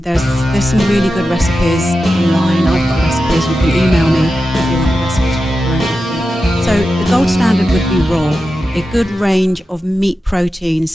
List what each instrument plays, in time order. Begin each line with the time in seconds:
0.15 fingered electric bass C2, distorted electric guitar C3, string machine C4 C5 E5, kick, open hi-hat
0.78 fingered electric bass A#2, distorted electric guitar A#3, snare, open hi-hat
1.40 fingered electric bass F2, distorted electric guitar F3, kick, open hi-hat
2.03 fingered electric bass F#2, distorted electric guitar F#3, snare, open hi-hat
2.66 fingered electric bass C2, distorted electric guitar C3, kick, open hi-hat
2.98 fingered electric bass D#2, distorted electric guitar D#3, kick
3.29 snare, open hi-hat
3.60 fingered electric bass C2, distorted electric guitar C3, kick
3.76 snare
3.91 fingered electric bass D#2, distorted electric guitar D#3, kick, open hi-hat
4.23 fingered electric bass C2, distorted electric guitar C3
4.54 snare, open hi-hat
4.85 fingered electric bass F2, distorted electric guitar F3, kick
5.16 fingered electric bass C2, distorted electric guitar C3, string machine A#4, kick, open hi-hat
5.80 fingered electric bass A#2, distorted electric guitar A#3, snare, open hi-hat
6.28 snare
6.43 fingered electric bass F2, distorted electric guitar F3, kick, open hi-hat
7.06 fingered electric bass F#2, distorted electric guitar F#3, snare, open hi-hat
7.68 fingered electric bass C2, distorted electric guitar C3, kick, open hi-hat
7.99 fingered electric bass D#2, distorted electric guitar D#3, kick
8.31 snare, open hi-hat
8.62 fingered electric bass C2, distorted electric guitar C3, kick
8.78 snare
8.93 fingered electric bass G2, distorted electric guitar G3, kick, open hi-hat
9.57 fingered electric bass D#2, distorted electric guitar D#3, snare, open hi-hat
9.89 snare
10.04 floor tom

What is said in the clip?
There's there's some really good recipes online. I've got recipes. You can email me if you want a recipe to cook your own dog food. So the gold standard would be raw a good range of meat proteins.